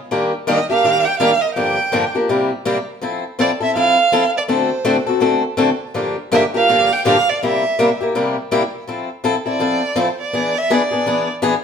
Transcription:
0.11 D#3 G3 A#3 D4 G4
0.47 D#3 G3 A#3 D4 G4 D#5
0.70 A#3 D4 G4 F5
0.84 D#3 G3 A#3 D4 G4
1.05 G5
1.20 D#3 G3 A#3 D4 G4 F5
1.41 D#5
1.55 G2 D3 F3 A#3 D4 G4 G5
1.92 G2 D3 F3 A#3 D4 G4
2.15 F3 A#3 D4 G4
2.29 C3 G3 A#3 E4 G4
2.65 C3 G3 A#3 E4 G4
3.02 F3 C4 E4 A4
3.39 F3 C4 E4 A4 D5
3.60 C4 E4 A4 E5
3.76 F3 C4 E4 A4 F5
4.12 F3 C4 E4 A4
4.37 D5
4.48 D3 A3 C4 F#4 A4 C5
4.85 D3 A3 C4 F#4 A4
5.07 C4 F#4 A4
5.20 D3 A3 C4 F#4 A4
5.57 D3 A3 C4 F#4 A4
5.94 G2 D3 F3 A#3 D4 G4
6.32 G2 D3 F3 A#3 D4 G4 E5
6.54 F3 A#3 D4 G4 F5
6.69 G2 D3 F3 A#3 D4 G4
6.93 G5
7.05 G2 D3 F3 A#3 D4 G4 F5
7.29 D5
7.43 C3 G3 A#3 E4 G4 E5
7.79 C3 G3 A#3 E4 G4
8.01 A#3 E4 G4
8.15 C3 G3 A#3 E4 G4
8.51 C3 G3 A#3 E4 G4
8.88 F3 C4 E4 A4
9.24 F3 C4 E4 A4
9.46 C4 E4 A4 D5
9.59 F3 C4 E4 A4
9.96 F3 C4 E4 A4 C5
10.22 D5
10.33 E3 B3 D4 G#4
10.58 E5
10.70 E3 B3 D4 G#4 D5
10.91 B3 D4 G#4
11.06 E3 B3 D4 G#4
11.42 E3 B3 D4 G#4

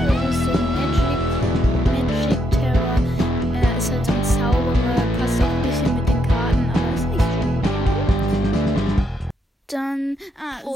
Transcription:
Already playing: E3 B3 E4 G#4 B4 E5
0.08 E1 E2 B2 E3 G#3 B3 E4 G#4 B4 E5, kick, open hi-hat, tambourine
0.21 tambourine
0.31 E1, open hi-hat, tambourine
0.43 tambourine
0.53 E1 E4 G#4 B4 C#5, snare, open hi-hat, tambourine
0.75 D2 E2 B2 E3, open hi-hat, tambourine
0.87 tambourine
0.97 E1 E2 B2 E3 G#3 B3 E4 G#4 B4 E5, kick, open hi-hat, tambourine
1.09 tambourine
1.19 E1, open hi-hat, tambourine
1.31 tambourine
1.41 E1 E4 G#4 B4 D5, high tom, tambourine
1.54 snare
1.64 B1, kick, tambourine
1.75 floor tom, tambourine
1.85 E1 E2 B2 E3 E4 G#4 B4 E5, kick, ride, tambourine
2.07 D2 D3 A3 D4, ride, tambourine
2.30 E1 E2 B2 G#4 B4 E5, snare, ride, tambourine
2.52 E1 E2 B2 G#4 B4 E5, kick, ride, tambourine
2.73 A1 A2 E3 A3 G#4 B4 E5, kick, ride
2.96 E1 E2 B2, kick, ride, tambourine
3.18 E1 E2 B2 E3 G#4 B4 E5, snare, ride, tambourine
3.40 E1 E2 B2, ride, tambourine
3.62 A1 A2 E3 A3 G#4 B4 E5, kick, ride, tambourine
3.85 E1 E2 B2, ride, tambourine
4.07 G1 G2 D3 G3 D4 G4 D5 G5, snare, ride, tambourine
4.28 G4 D5 G5, kick, ride, tambourine
4.51 E1 E2 B2 E3 E4 G#4 B4 E5 G#5, kick, ride
4.74 B1 B2 F#3 B3, kick, ride, tambourine
4.96 A1 A2 E3 A3 B4 E5 G#5 B5, snare, ride, tambourine
5.09 E5
5.18 A#1 A#2 F3 A#3, ride, tambourine
5.40 E1 E2 B2 E3 B4 E5 G#5, kick, crash, tambourine
5.62 D2 D3 A3 D4, ride, tambourine
5.85 E1 E2 B2 B4 E5 G#5, snare, ride, tambourine
6.07 E1 E2 B2 B4 E5 G#5, kick, ride, tambourine
6.29 A1 A2 E3 A3 B4 E5 G#5, kick, ride
6.52 E1 E2 B2, kick, ride, tambourine
6.74 E1 E2 B2 E3 B4 E5 G#5, snare, ride, tambourine
6.96 E1 E2 B2, ride, tambourine
7.18 A1 A2 E3 A3 B4 E5 G#5, kick, ride, tambourine
7.41 E1 E2 B2, ride, tambourine
7.63 G1 G2 D3 G3 D4 G4 D5 G5, snare, ride, tambourine
7.86 G4 D5 G5, kick, ride, tambourine
8.07 G1 G2 D3 G3 G4 D5 G5, kick, snare, tambourine
8.22 snare
8.30 snare, tambourine
8.44 snare
8.53 D2 D3 A3 D4 E4 G#4 B4 E5, snare, tambourine
8.66 snare
8.75 G1 G2 D3 G3, snare, tambourine
8.88 snare
8.98 E1, kick, crash
9.20 E1, closed hi-hat

